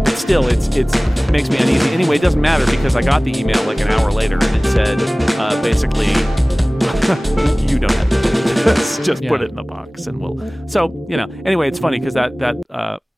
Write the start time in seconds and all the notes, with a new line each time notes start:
Already playing: D3 A3 C4 F4
0.07 snare, clap, closed hi-hat
0.28 D1 D3, closed hi-hat
0.41 F3, snare
0.50 D1 D3, kick, closed hi-hat
0.63 closed hi-hat
0.72 closed hi-hat
0.94 snare, clap, closed hi-hat
1.07 kick
1.16 C2, snare, closed hi-hat
1.28 F1 F3, kick
1.37 C3, closed hi-hat
1.50 snare
1.59 snare, closed hi-hat
1.65 snare, closed hi-hat
1.71 D2 A3, snare, closed hi-hat
1.76 snare, closed hi-hat
1.81 snare, clap, closed hi-hat
2.03 D3, snare, closed hi-hat
2.15 F3, closed hi-hat
2.24 D1 D3 G4, kick, closed hi-hat
2.46 open hi-hat
2.58 snare
2.68 snare, clap, closed hi-hat
2.89 C2, kick, closed hi-hat
3.02 F1 F3, closed hi-hat
3.11 C3, kick, closed hi-hat
3.34 closed hi-hat
3.45 D1 A3
3.55 snare, clap, closed hi-hat
3.76 D1 D3, closed hi-hat
3.88 F3 A4, snare
3.98 D1 D3, kick, closed hi-hat
4.11 closed hi-hat
4.20 closed hi-hat
4.41 snare, clap, closed hi-hat
4.54 kick
4.63 C2 G4, snare, closed hi-hat
4.76 F1 F3, kick
4.85 C3, closed hi-hat
4.97 snare
5.07 F4, closed hi-hat
5.19 D2 A3 F4, snare
5.28 snare, clap, closed hi-hat
5.50 D3 D4, snare, closed hi-hat
5.62 F3 D4, closed hi-hat
5.72 D1 D3, kick, closed hi-hat
5.95 open hi-hat
6.07 snare
6.16 snare, clap, closed hi-hat
6.37 C2, kick, closed hi-hat
6.49 F1 F3, closed hi-hat
6.59 C3, kick, closed hi-hat
6.81 snare, closed hi-hat
6.93 D1 A3, snare
7.03 snare, clap, closed hi-hat
7.24 D1 D3, closed hi-hat
7.36 F3 A4, snare
7.46 D1 D3, kick, closed hi-hat
7.58 closed hi-hat
7.68 closed hi-hat
7.89 snare, clap, closed hi-hat
8.02 kick
8.11 C2 G4, snare, closed hi-hat
8.23 F1 F3, snare, closed hi-hat
8.33 C3, snare, closed hi-hat
8.45 snare, closed hi-hat
8.55 D4, snare, closed hi-hat
8.66 D2 A3, snare, closed hi-hat
8.77 snare, clap, closed hi-hat
8.98 D3
9.10 F3
9.20 D2 D3 C4 F4, tambourine
9.42 C4 E4 F4 A4, tambourine
9.54 tambourine
9.64 tambourine
9.76 tambourine
9.86 tambourine
9.97 F3, tambourine
10.07 C3, tambourine
10.19 tambourine
10.29 C4 E4 F4 A4, tambourine
10.41 A3, tambourine
10.51 tambourine
10.72 D3, tambourine
10.84 F3, tambourine
10.94 D3, tambourine
11.07 tambourine
11.16 C4 E4 F4 A4, tambourine
11.28 tambourine
11.38 tambourine
11.50 tambourine
11.59 tambourine
11.71 F3, tambourine
11.80 C3, tambourine
11.93 tambourine
12.03 C4 E4 F4 A4, tambourine
12.14 A3, tambourine
12.25 tambourine
12.46 D3, tambourine
12.58 F3, tambourine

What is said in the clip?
But still, it's it's it makes me uneasy. Oh, Anyway, it doesn't matter because I got the email like an hour later and it said uh, basically you don't have to pay for this. Just put it in the box, and we'll. So you know. Anyway, it's funny because that that uh,